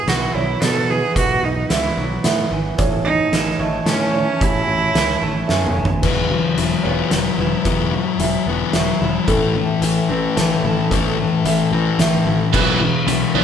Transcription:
Already playing: B2 E3 G#4 B4 F#5
0.07 B1 E4 F#4, snare, closed hi-hat
0.34 B1 F#3 E4 C#5
0.61 B2 B3 A4, snare, closed hi-hat
0.87 E3 G#4 B4
1.15 B1 B2 F#4, kick, closed hi-hat
1.43 B1 D#4
1.70 C#2 E4 E5, snare, closed hi-hat
1.97 B1 F#3
2.24 A2 B3 E5, snare, closed hi-hat
2.51 G#1 E3
2.78 A1 A2 C#5 A5, kick, closed hi-hat
3.04 D#4
3.32 A1 E4, snare, closed hi-hat
3.59 A1 A3 D#5
3.86 A2 C#4, snare, closed hi-hat
4.14 E3 C#5
4.41 A1 A2 E4, kick, closed hi-hat
4.68 A1
4.95 C#2 E4 E5, snare, closed hi-hat
5.22 A1 A3
5.48 F#2 C#4 E5, snare
5.67 mid tom
5.77 F#1 E3
5.85 floor tom
6.02 E1 E3 F#3 B3 F#4 B4 E5 B5, kick, crash
6.31 E3 F#3
6.57 E1 E3 F#3, closed hi-hat
6.84 E1 E3 F#3 B3 C#5
7.11 E1 E3 F#3, snare, closed hi-hat
7.38 E1 E3 F#3 E4 B4
7.65 E1 E3 F#3 B3, kick, closed hi-hat
7.92 E3 F#3
8.19 E1 E3 F#3 E5, closed hi-hat
8.46 E1 E3 F#3 B3
8.73 E1 E3 F#3 E5, snare, closed hi-hat
9.01 E1 E3 F#3 E4
9.28 A1 A2 E3 A3 A4 A5, kick, closed hi-hat
9.55 A2 E3 A3
9.81 A1 A2 E3, closed hi-hat
10.08 A1 A2 E3 A3 C4 B4
10.36 A1 A2 E3 A3, snare, closed hi-hat
10.63 A1 A2 E3 E4 A4
10.90 A1 A2 E3 A3, kick, closed hi-hat
11.18 A2 E3 A3
11.45 A1 A2 E3 E5, closed hi-hat
11.71 A1 A2 E3 A3 C4
11.99 A1 A2 E3 A3 E5, snare, closed hi-hat
12.26 A1 A2 E3 E4
12.53 B1 B2 E3 F#3 F#4 B4 B5, kick, crash
12.80 B2 E3 F#3
13.06 B1 B2 E3, closed hi-hat
13.34 B1 B2 E3 F#3 B3 C#5

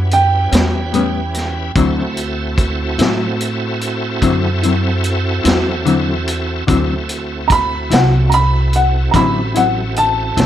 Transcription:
Already playing: F#2 C#4 E4 G4 B4 F#5
0.11 G5, closed hi-hat
0.52 E2 G3 B3 C#4, snare, closed hi-hat
0.93 A2 G3 B3 C#4, closed hi-hat
1.34 snare, closed hi-hat
1.75 D2 D3 F#3 C4 E4 F#4 A4, kick, closed hi-hat
2.17 closed hi-hat
2.58 kick, closed hi-hat
2.98 A2 C4 E4, snare, closed hi-hat
3.02 F#3
3.41 closed hi-hat
3.81 closed hi-hat
4.22 F#2 D3 F#3 C4 E4, kick, closed hi-hat
4.63 F#3 C4 E4, closed hi-hat
5.04 closed hi-hat
5.44 E2 F#3 C4 E4, snare, closed hi-hat
5.86 D3 F#3 C4 E4, closed hi-hat
6.28 closed hi-hat
6.67 D2 D3 F#3 C4 E4 F#4 A4, kick, closed hi-hat
7.09 closed hi-hat
7.48 A#5, kick, closed hi-hat
7.52 B5
7.90 C2 F#3 C4 E4 F#5, snare, closed hi-hat
8.30 A#5, closed hi-hat
8.34 B5
8.73 F#5, closed hi-hat
9.11 A1 D3 F#3 A#5, kick, closed hi-hat
9.15 C4 E4 B5
9.55 F#3 C4 E4 F#5, closed hi-hat
9.96 A5, closed hi-hat
10.37 B1 F#3 C4 E4, snare, closed hi-hat

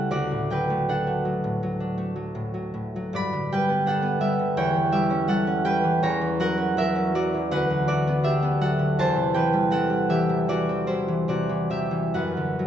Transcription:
Already playing: C#2 C#3 G3 A3 E4 G4 A4 B4 C#5 E5 F#5 G5 A5
0.11 D2 F#4 D5
0.31 A2
0.50 F#3 B4 G5
0.70 A3
0.89 D4 A4 F#5
1.07 A3
1.25 F#3
1.44 A2
1.63 F#3
1.80 D4
1.98 A3
2.16 F#3
2.35 A2
2.54 F#3
2.74 A2
2.96 F#3
3.13 G2 D5 B5
3.33 D3
3.52 G3 B4 G5
3.69 B3
3.86 D4 A4 F#5
4.02 B3
4.20 G3 G4 E5
4.39 D3
4.57 E2 C#5 G5
4.73 E3
4.92 G3 G4 E5
5.10 C#4
5.28 G3 A4 F#5
5.47 C#4
5.64 G3 B4 G5
5.84 E3
6.03 E2 C#5 A#5
6.21 E3
6.40 F#3 A#4 F#5
6.57 C#4
6.77 F#3 A#4 E5
6.95 C#4
7.15 F#3 F#4 D5
7.34 E3
7.51 D2 B4 F#5
7.70 D3
7.88 F#3 F#4 D5
8.07 B3
8.23 D4 G4 E5
8.42 B3
8.61 F#3 A4 F#5
8.79 D3
8.99 E2 C5 A5
9.16 C3
9.34 E3 B4 G5
9.53 G3
9.71 C4 A4 F#5
9.90 G3
10.09 E3 G4 E5
10.29 C3
10.48 E3 F#4 D5
10.69 C4
10.87 G3 E4 C5
11.08 E3
11.28 C3 F#4 D5
11.49 E3
11.70 C3 G4 E5
11.91 E3
12.14 F#2 B4 F#5
12.37 D3
12.59 F#3

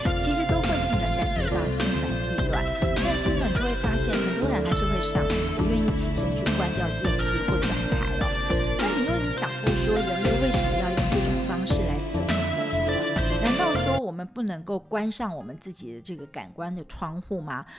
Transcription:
Already playing: C3
0.05 F1 A3 C4 F4 A4 C5 F5, kick, closed hi-hat
0.20 closed hi-hat
0.34 closed hi-hat
0.49 F1 C4 F4 A4 C5, kick, closed hi-hat
0.63 F1 F5, snare, closed hi-hat
0.78 closed hi-hat
0.92 A1 C4 F4 A4 C5, kick, closed hi-hat
1.07 closed hi-hat
1.22 kick, closed hi-hat
1.36 F2, closed hi-hat
1.50 D2 C4 F4 A4 D5, closed hi-hat
1.65 C2, closed hi-hat
1.80 C4 F4 A4 C5 D5, snare, closed hi-hat
1.95 D2, closed hi-hat
2.09 A#1, closed hi-hat
2.24 closed hi-hat
2.38 C2 C3 G3 C4 E4 G4 C5, kick, closed hi-hat
2.53 E5, closed hi-hat
2.67 closed hi-hat
2.81 E2 C4 E4 G4 C5, kick, closed hi-hat
2.96 C2 D5, snare, closed hi-hat
3.11 closed hi-hat
3.25 D2 C4 E4 G4 C5, kick, closed hi-hat
3.40 C5, closed hi-hat
3.55 C5, kick, closed hi-hat
3.70 closed hi-hat
3.83 C2 C4 E4 G4 A4, kick, closed hi-hat
3.98 closed hi-hat
4.13 C4 E4 G4 A#4 C5, snare, closed hi-hat
4.28 closed hi-hat
4.42 D2 D3 A3 D4 E4 A4 C5, closed hi-hat
4.49 D5
4.57 closed hi-hat
4.71 D2 A4, kick, closed hi-hat
4.86 closed hi-hat
5.00 closed hi-hat
5.14 D2 D4 E4 A4 D5, kick, closed hi-hat
5.30 E2, snare, closed hi-hat
5.45 closed hi-hat
5.58 E2 D4 E4 A4 D5, kick, closed hi-hat
5.74 closed hi-hat
5.88 D2, kick, closed hi-hat
6.03 closed hi-hat
6.17 C2 D4 E4 A4 D5, closed hi-hat
6.32 closed hi-hat
6.45 D2 D4 E4 A4 C5 D5, snare, closed hi-hat
6.61 closed hi-hat
6.75 A1, closed hi-hat
6.90 closed hi-hat
7.04 A#1 C3 A#3 D4 F4 A#4 C5 D5, kick, closed hi-hat
7.19 A#4, closed hi-hat
7.33 closed hi-hat
7.48 D2 D4 F4 A#4 C5, kick, closed hi-hat
7.63 A#1 C5, snare, closed hi-hat
7.78 closed hi-hat
7.91 C2 D4 F4 A#4 C5, kick, closed hi-hat
8.07 closed hi-hat
8.21 D5, kick, closed hi-hat
8.36 closed hi-hat
8.49 A#1 D4 F4 A#4 C5, kick, closed hi-hat
8.65 closed hi-hat
8.79 D4 F4 A#4 C5, snare, closed hi-hat
8.94 closed hi-hat
9.08 A#1, closed hi-hat
9.23 closed hi-hat
9.37 G3 F4 C5
9.66 C2 C4 F4 G4 C5, kick, snare, crash
9.96 F5
10.24 C2 C4 F4 G4 C5, kick, snare
10.53 C2 C4 F4 G4 C5, kick, snare
10.97 C2, kick, snare
11.11 C2 C4 F4 G4, kick, snare, crash
11.69 F1 D3 F3 D4 E4 F4 A4 D5, kick, closed hi-hat, crash
11.85 closed hi-hat
11.99 closed hi-hat
12.13 F2 D4 E4 F4 A4 D5, closed hi-hat
12.28 F2 E5, snare, closed hi-hat, tambourine
12.44 closed hi-hat
12.57 D4 E4 F4 A4 E5, closed hi-hat
12.72 F1, closed hi-hat
12.86 D4 E4 F4 A4 C5 D5, closed hi-hat
13.02 closed hi-hat
13.16 A1 C5, kick, closed hi-hat
13.30 D4 E4 F4 A4 D5, closed hi-hat
13.45 D5, snare, closed hi-hat, tambourine
13.59 D4 E4 F4 A4 E5, closed hi-hat
13.74 F1 C3 A#3 C4 F4 A#4 C5 F5, closed hi-hat
13.89 closed hi-hat

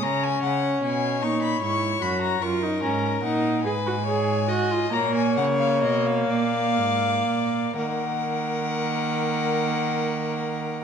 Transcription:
0.02 C#3 C#4 C#5 A#5
0.23 G#5
0.43 C#3 F#5
0.82 B2 G#5
1.22 A#2 D#4 C#6
1.42 B5
1.62 G#2 E4 C#6
2.01 F#2 F#4 B5
2.21 A#5
2.42 F#2 F4 A#4 C#6
2.63 D#4
2.82 G#2 C#4 A#5
3.23 A#2 D#4 F#5
3.64 G#2 G#4 B4 G#5
3.87 F#4
4.06 G#4 C#5
4.49 F#4 D#5
4.71 F4
4.92 A#2 A#3 C#5 A#5
5.15 G#5
5.37 C#3 F#5
5.59 F5
5.82 B2 D#5
6.06 F5
6.29 A#2 D5
6.77 G#2
7.27 A#2
7.77 D#3 A#3 A#4 F#5

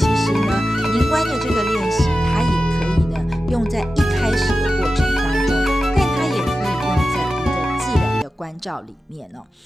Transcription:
Already playing: B3 C#4 E4
0.01 A1 A3 A4 A5, bodhran
0.19 E4
0.27 C#4 C#5 C#6
0.33 C#4 A4 C#5 C#6, bodhran
0.43 bodhran
0.49 E4 C#5 E5 E6, bodhran
0.70 A4
0.75 F#4 F#5 F#6
0.82 E4 E5 E6, bodhran
0.97 E4 E5 F#5 E6, bodhran
1.01 E4
1.18 bodhran
1.25 F#4 F#5 F#6
1.32 E4 A4 E5 E6
1.41 bodhran
1.45 F#5 E6
1.50 E4 C#5 E5, bodhran
1.67 A4, bodhran
1.75 C#4 C#5 C#6
1.80 E5 A5, bodhran
1.84 A3
1.98 E1 E3 B3 B4 B5, bodhran
2.18 B3
2.33 G#4, bodhran
2.40 bodhran
2.48 B4, bodhran
2.67 G#4
2.82 E5, bodhran
2.97 B3, bodhran
3.16 G#5, bodhran
3.32 G#4, bodhran
3.48 B4, bodhran
3.66 G#4, bodhran
3.82 E5, bodhran
3.98 F#1 F#3 G#4 G#5 G#6, bodhran
4.13 F#4 F#5 A#5
4.18 C#4 F#6
4.33 A4 A5 A6, bodhran
4.42 bodhran
4.47 G#4 G#5 B5 G#6, bodhran
4.51 C#5
4.65 A4 A#5 F#6
4.69 F#4 F#5
4.82 E4 E5 F#5 E6, bodhran
4.96 C#4 F#4 G#5 F#6, bodhran
5.00 F#5
5.17 G#4 G#5 A5 G#6, bodhran
5.29 B5 A6
5.33 A4 A5, bodhran
5.40 B5, bodhran
5.48 F#4 C#5 F#5 F#6, bodhran
5.64 C#4 A4 C#5 C#6, bodhran
5.81 E4 F#5 E6, bodhran
5.94 E5, bodhran
5.98 B1 B3 D4 D5 D6
6.16 C#4 F#4 C#5 C#6
6.31 D4 D5 D6, bodhran
6.39 bodhran
6.43 D4 D5 E5 F#5 D6, bodhran
6.61 B3 B4 E5
6.65 D5 B5
6.74 E5
6.78 D4 D5 F#5 D6, bodhran
6.91 C#5 E5
6.97 C#4 F#4 C#6, bodhran
7.13 B3 B4 F#5 B5, bodhran
7.24 D5 E5
7.30 D4 D5 D6, bodhran
7.38 bodhran
7.44 C#4 C#5 F#5 C#6, bodhran
7.64 D5, bodhran
7.70 E5
7.74 C#5
7.80 B3 B4 F#5 B5, bodhran
7.95 A1 A3 A4 A5, bodhran
8.14 E4

